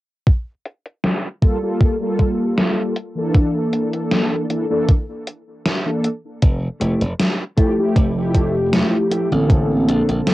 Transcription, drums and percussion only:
0.27 kick, closed hi-hat
0.66 closed hi-hat
0.86 closed hi-hat
1.04 snare, closed hi-hat
1.42 kick, closed hi-hat
1.81 kick, closed hi-hat
2.19 kick, closed hi-hat
2.58 snare, closed hi-hat
2.96 closed hi-hat
3.35 kick, closed hi-hat
3.73 closed hi-hat
3.93 closed hi-hat
4.11 snare, closed hi-hat
4.50 closed hi-hat
4.88 kick, closed hi-hat
5.27 closed hi-hat
5.65 snare, closed hi-hat
6.04 closed hi-hat
6.42 kick, closed hi-hat
6.81 closed hi-hat
7.01 closed hi-hat
7.20 snare, closed hi-hat
7.58 kick, closed hi-hat
7.96 kick, closed hi-hat
8.35 kick, closed hi-hat
8.73 snare, closed hi-hat
9.12 closed hi-hat
9.50 kick, closed hi-hat
9.89 closed hi-hat
10.09 closed hi-hat
10.27 snare, closed hi-hat

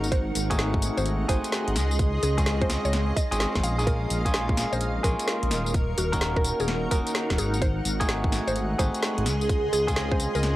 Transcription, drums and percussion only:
0.04 tambourine
0.12 kick, closed hi-hat
0.35 open hi-hat, tambourine
0.51 kick, closed hi-hat, tambourine
0.59 snare, tambourine
0.74 kick
0.82 open hi-hat, tambourine
0.98 tambourine
1.06 closed hi-hat, tambourine
1.29 kick, open hi-hat, tambourine
1.44 closed hi-hat, tambourine
1.52 snare, tambourine
1.68 closed hi-hat
1.76 snare, open hi-hat, tambourine
1.91 tambourine
1.99 kick, closed hi-hat, tambourine
2.23 open hi-hat, tambourine
2.38 kick, closed hi-hat, tambourine
2.46 snare, tambourine
2.62 kick, closed hi-hat
2.70 snare, open hi-hat, tambourine
2.85 tambourine
2.93 snare, closed hi-hat, tambourine
3.17 kick, open hi-hat, tambourine
3.32 closed hi-hat, tambourine
3.40 snare, tambourine
3.55 kick, snare, closed hi-hat
3.63 open hi-hat, tambourine
3.79 tambourine
3.87 kick, closed hi-hat, tambourine
4.10 open hi-hat, tambourine
4.26 kick, closed hi-hat, tambourine
4.34 snare, tambourine
4.49 kick
4.57 snare, open hi-hat, tambourine
4.73 tambourine
4.81 closed hi-hat, tambourine
5.04 kick, open hi-hat, tambourine
5.19 closed hi-hat, tambourine
5.28 snare, tambourine
5.43 closed hi-hat
5.51 snare, open hi-hat, tambourine
5.66 tambourine
5.74 kick, closed hi-hat
5.98 open hi-hat, tambourine
6.13 kick, closed hi-hat, tambourine
6.21 snare, tambourine
6.37 kick
6.45 open hi-hat, tambourine
6.60 tambourine
6.68 snare, closed hi-hat, tambourine
6.91 kick, open hi-hat, tambourine
7.07 closed hi-hat, tambourine
7.15 snare, tambourine
7.30 kick, snare, closed hi-hat
7.38 open hi-hat, tambourine
7.54 tambourine
7.62 kick, closed hi-hat, tambourine
7.85 open hi-hat, tambourine
8.01 kick, closed hi-hat, tambourine
8.09 snare, tambourine
8.24 kick
8.32 snare, open hi-hat, tambourine
8.48 tambourine
8.56 closed hi-hat, tambourine
8.79 kick, open hi-hat, tambourine
8.94 closed hi-hat, tambourine
9.03 snare, tambourine
9.18 closed hi-hat
9.26 snare, open hi-hat, tambourine
9.41 tambourine
9.49 kick, closed hi-hat, tambourine
9.73 open hi-hat, tambourine
9.88 kick, closed hi-hat, tambourine
9.96 snare, tambourine
10.12 kick
10.20 open hi-hat, tambourine
10.35 tambourine
10.43 snare, closed hi-hat, tambourine

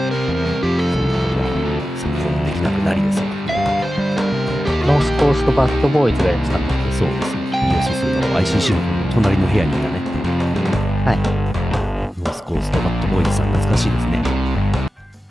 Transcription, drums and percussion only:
2.65 cajon bass
3.17 cajon slap
3.66 cajon bass
4.18 cajon slap
4.48 cajon bass
4.67 cajon bass
5.19 cajon slap
5.68 cajon bass
6.20 cajon slap
6.50 cajon bass
6.69 cajon bass
7.22 cajon slap
7.70 cajon bass
8.23 cajon slap
8.52 cajon bass
8.72 cajon bass
9.24 cajon slap
9.73 cajon bass, cajon slap
10.06 cajon slap
10.24 cajon slap
10.40 cajon slap
10.56 cajon slap
10.65 cajon slap
10.73 cajon bass
11.24 cajon slap
11.54 cajon bass
11.73 cajon bass
12.26 cajon slap
12.74 cajon bass
13.25 cajon slap
13.55 cajon bass
13.73 cajon bass
14.25 cajon slap
14.74 cajon bass

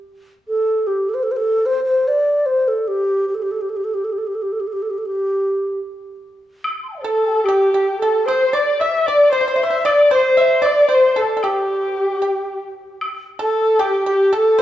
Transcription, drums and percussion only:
6.64 high woodblock
7.46 high woodblock
8.28 high woodblock
9.86 high woodblock
10.65 high woodblock
11.43 high woodblock
13.01 high woodblock
13.81 high woodblock

